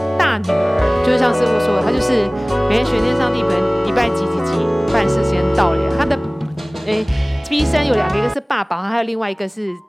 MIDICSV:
0, 0, Header, 1, 8, 480
1, 0, Start_track
1, 0, Key_signature, 3, "major"
1, 0, Tempo, 510638
1, 897, Time_signature, 4, 2, 24, 8
1, 7840, End_track
2, 0, Start_track
2, 0, Title_t, "Trumpet"
2, 0, Program_c, 0, 56
2, 7484, Note_on_c, 0, 66, 82
2, 7646, Note_on_c, 0, 68, 81
2, 7660, Note_off_c, 0, 66, 0
2, 7840, Note_off_c, 0, 68, 0
2, 7840, End_track
3, 0, Start_track
3, 0, Title_t, "Saxophone section"
3, 0, Program_c, 1, 65
3, 0, Note_on_c, 1, 57, 60
3, 0, Note_on_c, 1, 62, 68
3, 0, Note_on_c, 1, 66, 67
3, 0, Note_on_c, 1, 73, 74
3, 279, Note_off_c, 1, 73, 0
3, 280, Note_off_c, 1, 57, 0
3, 280, Note_off_c, 1, 62, 0
3, 280, Note_off_c, 1, 66, 0
3, 446, Note_on_c, 1, 57, 88
3, 451, Note_on_c, 1, 74, 96
3, 452, Note_on_c, 1, 66, 80
3, 456, Note_on_c, 1, 61, 80
3, 736, Note_off_c, 1, 57, 0
3, 738, Note_off_c, 1, 74, 0
3, 739, Note_off_c, 1, 66, 0
3, 741, Note_off_c, 1, 61, 0
3, 768, Note_on_c, 1, 66, 81
3, 772, Note_on_c, 1, 59, 83
3, 775, Note_on_c, 1, 68, 77
3, 776, Note_on_c, 1, 73, 96
3, 1235, Note_off_c, 1, 66, 0
3, 1237, Note_off_c, 1, 59, 0
3, 1239, Note_off_c, 1, 68, 0
3, 1239, Note_off_c, 1, 73, 0
3, 1246, Note_on_c, 1, 56, 76
3, 1246, Note_on_c, 1, 62, 79
3, 1246, Note_on_c, 1, 66, 79
3, 1250, Note_on_c, 1, 71, 96
3, 1706, Note_off_c, 1, 62, 0
3, 1714, Note_off_c, 1, 56, 0
3, 1714, Note_off_c, 1, 66, 0
3, 1715, Note_on_c, 1, 68, 78
3, 1716, Note_off_c, 1, 71, 0
3, 1717, Note_on_c, 1, 59, 64
3, 1717, Note_on_c, 1, 62, 68
3, 1719, Note_on_c, 1, 54, 64
3, 1855, Note_off_c, 1, 62, 0
3, 1862, Note_off_c, 1, 68, 0
3, 1863, Note_off_c, 1, 59, 0
3, 1864, Note_off_c, 1, 54, 0
3, 1866, Note_on_c, 1, 62, 67
3, 1869, Note_on_c, 1, 71, 78
3, 1871, Note_on_c, 1, 66, 69
3, 1874, Note_on_c, 1, 56, 70
3, 2165, Note_off_c, 1, 62, 0
3, 2167, Note_off_c, 1, 71, 0
3, 2168, Note_off_c, 1, 66, 0
3, 2169, Note_off_c, 1, 56, 0
3, 2350, Note_on_c, 1, 68, 86
3, 2350, Note_on_c, 1, 73, 91
3, 2354, Note_on_c, 1, 66, 82
3, 2359, Note_on_c, 1, 59, 82
3, 2647, Note_off_c, 1, 68, 0
3, 2647, Note_off_c, 1, 73, 0
3, 2649, Note_off_c, 1, 66, 0
3, 2652, Note_off_c, 1, 59, 0
3, 2672, Note_on_c, 1, 71, 93
3, 2674, Note_on_c, 1, 64, 86
3, 2676, Note_on_c, 1, 54, 81
3, 2680, Note_on_c, 1, 61, 84
3, 3142, Note_off_c, 1, 54, 0
3, 3143, Note_off_c, 1, 64, 0
3, 3147, Note_off_c, 1, 71, 0
3, 3151, Note_off_c, 1, 61, 0
3, 3153, Note_on_c, 1, 54, 78
3, 3154, Note_on_c, 1, 64, 80
3, 3160, Note_on_c, 1, 69, 90
3, 3162, Note_on_c, 1, 61, 85
3, 3627, Note_off_c, 1, 61, 0
3, 3628, Note_off_c, 1, 54, 0
3, 3628, Note_off_c, 1, 64, 0
3, 3631, Note_off_c, 1, 69, 0
3, 3637, Note_on_c, 1, 59, 70
3, 3638, Note_on_c, 1, 52, 72
3, 3638, Note_on_c, 1, 61, 72
3, 3638, Note_on_c, 1, 66, 75
3, 3780, Note_off_c, 1, 61, 0
3, 3783, Note_off_c, 1, 59, 0
3, 3784, Note_off_c, 1, 52, 0
3, 3784, Note_off_c, 1, 66, 0
3, 3791, Note_on_c, 1, 54, 76
3, 3791, Note_on_c, 1, 61, 77
3, 3791, Note_on_c, 1, 64, 77
3, 3796, Note_on_c, 1, 69, 93
3, 4110, Note_off_c, 1, 54, 0
3, 4110, Note_off_c, 1, 61, 0
3, 4110, Note_off_c, 1, 64, 0
3, 4113, Note_off_c, 1, 69, 0
3, 4118, Note_on_c, 1, 66, 80
3, 4119, Note_on_c, 1, 52, 66
3, 4120, Note_on_c, 1, 59, 68
3, 4121, Note_on_c, 1, 61, 67
3, 4261, Note_off_c, 1, 52, 0
3, 4263, Note_off_c, 1, 61, 0
3, 4264, Note_off_c, 1, 66, 0
3, 4265, Note_off_c, 1, 59, 0
3, 4272, Note_on_c, 1, 52, 71
3, 4272, Note_on_c, 1, 68, 86
3, 4273, Note_on_c, 1, 57, 76
3, 4274, Note_on_c, 1, 61, 72
3, 4582, Note_off_c, 1, 61, 0
3, 4590, Note_off_c, 1, 68, 0
3, 4591, Note_off_c, 1, 52, 0
3, 4591, Note_off_c, 1, 57, 0
3, 4593, Note_on_c, 1, 61, 74
3, 4595, Note_on_c, 1, 64, 77
3, 4597, Note_on_c, 1, 69, 85
3, 4604, Note_on_c, 1, 54, 80
3, 6182, Note_off_c, 1, 61, 0
3, 6183, Note_off_c, 1, 64, 0
3, 6184, Note_off_c, 1, 69, 0
3, 6187, Note_off_c, 1, 54, 0
3, 7840, End_track
4, 0, Start_track
4, 0, Title_t, "Grand piano"
4, 0, Program_c, 2, 0
4, 1692, Note_on_c, 2, 50, 51
4, 1698, Note_on_c, 2, 56, 45
4, 1703, Note_on_c, 2, 59, 50
4, 1707, Note_on_c, 2, 61, 49
4, 1713, Note_on_c, 2, 66, 57
4, 1835, Note_off_c, 2, 50, 0
4, 1838, Note_off_c, 2, 56, 0
4, 1841, Note_off_c, 2, 59, 0
4, 1843, Note_off_c, 2, 61, 0
4, 1846, Note_off_c, 2, 66, 0
4, 2173, Note_on_c, 2, 50, 63
4, 2176, Note_on_c, 2, 56, 62
4, 2176, Note_on_c, 2, 59, 61
4, 2182, Note_on_c, 2, 61, 60
4, 2185, Note_on_c, 2, 68, 71
4, 2316, Note_off_c, 2, 50, 0
4, 2317, Note_off_c, 2, 56, 0
4, 2317, Note_off_c, 2, 59, 0
4, 2320, Note_off_c, 2, 61, 0
4, 2322, Note_off_c, 2, 68, 0
4, 4243, Note_on_c, 2, 52, 56
4, 4252, Note_on_c, 2, 57, 50
4, 4252, Note_on_c, 2, 59, 53
4, 4254, Note_on_c, 2, 61, 53
4, 4260, Note_on_c, 2, 66, 64
4, 4543, Note_off_c, 2, 52, 0
4, 4548, Note_off_c, 2, 57, 0
4, 4548, Note_off_c, 2, 59, 0
4, 4549, Note_off_c, 2, 61, 0
4, 4552, Note_off_c, 2, 66, 0
4, 4728, Note_on_c, 2, 52, 57
4, 4733, Note_on_c, 2, 57, 51
4, 4734, Note_on_c, 2, 59, 53
4, 4736, Note_on_c, 2, 61, 54
4, 4746, Note_on_c, 2, 66, 63
4, 5026, Note_off_c, 2, 52, 0
4, 5028, Note_off_c, 2, 57, 0
4, 5029, Note_off_c, 2, 59, 0
4, 5030, Note_off_c, 2, 61, 0
4, 5035, Note_off_c, 2, 66, 0
4, 5537, Note_on_c, 2, 52, 60
4, 5537, Note_on_c, 2, 57, 54
4, 5544, Note_on_c, 2, 59, 57
4, 5547, Note_on_c, 2, 61, 59
4, 5552, Note_on_c, 2, 66, 62
4, 5678, Note_off_c, 2, 52, 0
4, 5678, Note_off_c, 2, 57, 0
4, 5682, Note_off_c, 2, 59, 0
4, 5683, Note_off_c, 2, 61, 0
4, 5686, Note_off_c, 2, 66, 0
4, 7144, Note_on_c, 2, 52, 60
4, 7144, Note_on_c, 2, 56, 57
4, 7147, Note_on_c, 2, 59, 57
4, 7150, Note_on_c, 2, 61, 54
4, 7156, Note_on_c, 2, 68, 69
4, 7434, Note_off_c, 2, 52, 0
4, 7435, Note_off_c, 2, 56, 0
4, 7436, Note_off_c, 2, 59, 0
4, 7437, Note_off_c, 2, 61, 0
4, 7440, Note_off_c, 2, 68, 0
4, 7840, End_track
5, 0, Start_track
5, 0, Title_t, "Saxophone section"
5, 0, Program_c, 3, 65
5, 6633, Note_on_c, 3, 56, 66
5, 6633, Note_on_c, 3, 59, 66
5, 6636, Note_on_c, 3, 49, 78
5, 6639, Note_on_c, 3, 64, 85
5, 7840, Note_off_c, 3, 49, 0
5, 7840, Note_off_c, 3, 56, 0
5, 7840, Note_off_c, 3, 59, 0
5, 7840, Note_off_c, 3, 64, 0
5, 7840, End_track
6, 0, Start_track
6, 0, Title_t, "Upright bass"
6, 0, Program_c, 4, 32
6, 0, Note_on_c, 4, 42, 75
6, 856, Note_off_c, 4, 42, 0
6, 896, Note_on_c, 4, 40, 84
6, 1818, Note_off_c, 4, 40, 0
6, 1852, Note_on_c, 4, 35, 79
6, 2300, Note_off_c, 4, 35, 0
6, 2338, Note_on_c, 4, 32, 75
6, 2783, Note_off_c, 4, 32, 0
6, 2811, Note_on_c, 4, 33, 78
6, 3736, Note_off_c, 4, 33, 0
6, 3772, Note_on_c, 4, 40, 78
6, 4543, Note_off_c, 4, 40, 0
6, 4579, Note_on_c, 4, 32, 70
6, 4723, Note_off_c, 4, 32, 0
6, 4730, Note_on_c, 4, 37, 80
6, 5656, Note_off_c, 4, 37, 0
6, 5696, Note_on_c, 4, 40, 71
6, 6619, Note_off_c, 4, 40, 0
6, 6657, Note_on_c, 4, 37, 76
6, 6961, Note_off_c, 4, 37, 0
6, 7133, Note_on_c, 4, 38, 86
6, 7601, Note_off_c, 4, 38, 0
6, 7613, Note_on_c, 4, 37, 75
6, 7773, Note_off_c, 4, 37, 0
6, 7773, Note_on_c, 4, 35, 54
6, 7840, Note_off_c, 4, 35, 0
6, 7840, End_track
7, 0, Start_track
7, 0, Title_t, "Muted upright bass strokes"
7, 6982, Note_on_c, 9, 29, 36
7, 7076, Note_off_c, 9, 29, 0
7, 7840, End_track
8, 0, Start_track
8, 0, Title_t, "Drums"
8, 412, Note_on_c, 9, 42, 50
8, 416, Note_on_c, 9, 37, 55
8, 506, Note_off_c, 9, 42, 0
8, 510, Note_off_c, 9, 37, 0
8, 740, Note_on_c, 9, 36, 79
8, 740, Note_on_c, 9, 49, 67
8, 834, Note_off_c, 9, 36, 0
8, 834, Note_off_c, 9, 49, 0
8, 1370, Note_on_c, 9, 42, 55
8, 1464, Note_off_c, 9, 42, 0
8, 1700, Note_on_c, 9, 46, 38
8, 1794, Note_off_c, 9, 46, 0
8, 1852, Note_on_c, 9, 46, 42
8, 1853, Note_on_c, 9, 36, 31
8, 1946, Note_off_c, 9, 46, 0
8, 1947, Note_off_c, 9, 36, 0
8, 2330, Note_on_c, 9, 42, 54
8, 2334, Note_on_c, 9, 37, 54
8, 2424, Note_off_c, 9, 42, 0
8, 2428, Note_off_c, 9, 37, 0
8, 2661, Note_on_c, 9, 46, 36
8, 2664, Note_on_c, 9, 38, 43
8, 2755, Note_off_c, 9, 46, 0
8, 2758, Note_off_c, 9, 38, 0
8, 2806, Note_on_c, 9, 46, 46
8, 2811, Note_on_c, 9, 36, 32
8, 2900, Note_off_c, 9, 46, 0
8, 2905, Note_off_c, 9, 36, 0
8, 3287, Note_on_c, 9, 42, 54
8, 3381, Note_off_c, 9, 42, 0
8, 3614, Note_on_c, 9, 46, 39
8, 3708, Note_off_c, 9, 46, 0
8, 3767, Note_on_c, 9, 46, 41
8, 3773, Note_on_c, 9, 36, 30
8, 3861, Note_off_c, 9, 46, 0
8, 3867, Note_off_c, 9, 36, 0
8, 4253, Note_on_c, 9, 42, 51
8, 4256, Note_on_c, 9, 37, 52
8, 4347, Note_off_c, 9, 42, 0
8, 4350, Note_off_c, 9, 37, 0
8, 4584, Note_on_c, 9, 51, 67
8, 4587, Note_on_c, 9, 38, 78
8, 4678, Note_off_c, 9, 51, 0
8, 4681, Note_off_c, 9, 38, 0
8, 5215, Note_on_c, 9, 42, 57
8, 5309, Note_off_c, 9, 42, 0
8, 5549, Note_on_c, 9, 46, 37
8, 5643, Note_off_c, 9, 46, 0
8, 5700, Note_on_c, 9, 47, 40
8, 5794, Note_off_c, 9, 47, 0
8, 5866, Note_on_c, 9, 47, 53
8, 5960, Note_off_c, 9, 47, 0
8, 6022, Note_on_c, 9, 47, 72
8, 6116, Note_off_c, 9, 47, 0
8, 6178, Note_on_c, 9, 38, 56
8, 6272, Note_off_c, 9, 38, 0
8, 6338, Note_on_c, 9, 38, 61
8, 6432, Note_off_c, 9, 38, 0
8, 6495, Note_on_c, 9, 38, 79
8, 6589, Note_off_c, 9, 38, 0
8, 6655, Note_on_c, 9, 49, 76
8, 6657, Note_on_c, 9, 36, 70
8, 6749, Note_off_c, 9, 49, 0
8, 6751, Note_off_c, 9, 36, 0
8, 7135, Note_on_c, 9, 44, 57
8, 7135, Note_on_c, 9, 51, 70
8, 7137, Note_on_c, 9, 36, 20
8, 7229, Note_off_c, 9, 44, 0
8, 7229, Note_off_c, 9, 51, 0
8, 7231, Note_off_c, 9, 36, 0
8, 7457, Note_on_c, 9, 51, 46
8, 7551, Note_off_c, 9, 51, 0
8, 7609, Note_on_c, 9, 51, 56
8, 7616, Note_on_c, 9, 36, 18
8, 7703, Note_off_c, 9, 51, 0
8, 7710, Note_off_c, 9, 36, 0
8, 7840, End_track
0, 0, End_of_file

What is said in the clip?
大女儿，就是像师傅说的，她就是每天玄天上帝本礼拜几几几办事时间到了，她的诶，机身有两个，一个是爸爸，还有另外一个是